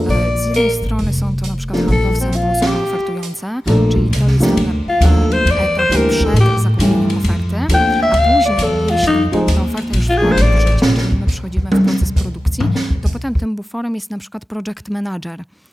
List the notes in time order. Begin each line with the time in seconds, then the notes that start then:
0.08 A#1 D5, open hi-hat
0.54 A#4, closed hi-hat
0.82 A1
0.99 F1, open hi-hat
1.44 closed hi-hat
1.73 F3 A#3 D4 A4, snare
1.88 A#1 A4, open hi-hat
2.21 C4
2.33 F4, closed hi-hat
2.62 G4, snare, ride
3.23 closed hi-hat
3.66 A#1 F3 A3 A#3 D4 A4, ride
3.97 kick
4.11 C2, hi-hat pedal, ride
4.27 snare
4.40 F3 A3 A#3 D4 G4, muted upright bass stroke, snare
4.57 D2, ride
4.86 F4, muted upright bass stroke
5.00 D#2 F3 A3 A#3 D4 A4, hi-hat pedal, ride
5.05 A4
5.31 C5, ride
5.45 E2, ride
5.51 D5
5.78 C5
5.89 D2 E3 G3 A#3 D4 G4, hi-hat pedal, ride
5.96 A#4
6.20 kick
6.24 A4
6.33 A2, ride
6.40 G4
6.79 G2 E3 G3 A3 C#4 G4, hi-hat pedal, ride
7.10 ride
7.24 F2, ride
7.68 D#2 F3 A3 C4 D4 A4, hi-hat pedal, ride
7.74 G5
8.02 E5
8.12 D2, ride
8.19 F5
8.46 D5
8.58 E2, hi-hat pedal, ride
8.63 A4
8.88 F4, ride
9.02 F2, ride
9.07 D#4
9.32 F3 G#3 C4 D#4 G#4, muted upright bass stroke, ride
9.47 D#2, hi-hat pedal, ride
9.77 ride
9.92 A#1, ride
10.09 F4
10.17 G#4
10.22 F3 G#3 A#3 D4 G#4
10.32 C5
10.37 A1, hi-hat pedal, ride
10.41 D5
10.67 ride
10.82 A#1, snare
10.98 snare
11.12 kick
11.27 kick, hi-hat pedal
11.57 kick
11.72 high tom
11.87 snare
12.01 kick
12.16 kick, hi-hat pedal
12.46 kick
12.60 floor tom
12.75 snare
12.91 kick
13.05 kick, hi-hat pedal
13.35 kick